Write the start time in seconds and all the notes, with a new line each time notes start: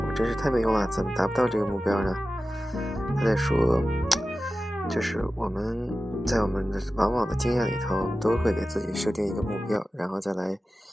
Already playing: G1 D#3 G#3 C#4 F4 G4
0.63 D#4
0.86 G4
0.97 A#1 G#4
1.21 A#4
1.56 C#5
1.67 F2 A#4
1.89 G3 C4 F4 G#4 A#4
2.02 A#1 G4
2.26 F4
2.38 D#4
2.73 G3 C4 D#4 F4 A#4
2.95 A1 G4
3.08 C#2 G#4
3.34 A#4
3.69 C#5
3.78 F3 A#3 D#4 G#4 A#4
4.02 F2 C#5
4.14 F2 D#5
4.38 C5
4.51 G#4
4.84 F3 A#3 D#4 G#4
5.19 A#1
5.89 F#3 B3 E4 G#4
6.12 F3 A#3 D#4 G4
6.25 G1 C4 F4 G4 G#4
6.98 D#4
7.18 G4, muted upright bass stroke
7.30 C2 G#4
7.54 A#4
7.90 C5
8.00 A1 E3 A3 D4 F4 F#4
8.23 F3 A#3 D#4 G4
8.36 D#2
8.93 G3 C4 F4 G#4
9.28 G3 C4 F4 A#4
9.42 A#2 G#4
9.65 G4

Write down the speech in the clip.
我真是太没用了，怎么达不到这个目标呢？他在说，就是我们在我们的往往的经验里头，我们都会给自己设定一个目标，然后再来。